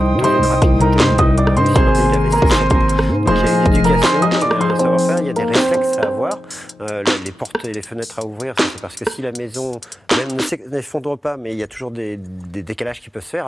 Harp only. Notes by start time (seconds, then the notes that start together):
Already playing: C3 G3 D#4
0.21 C3 G3
0.26 D#4
0.78 C3 G3
0.83 D#4
1.16 C3 G3
1.21 D#4
1.55 C3 G3
1.60 D#4
1.73 A#3 C4
1.77 G#4
2.30 A#3 C4
2.35 G#4
2.39 A#3 C4
2.44 A#4
2.69 A#3 C4
2.74 A#4
3.25 F3 D#4
3.30 G#4
3.83 F3 D#4
3.88 G#4
4.20 F3 D#4
4.25 A#4
4.58 F3 D#4
4.63 G#4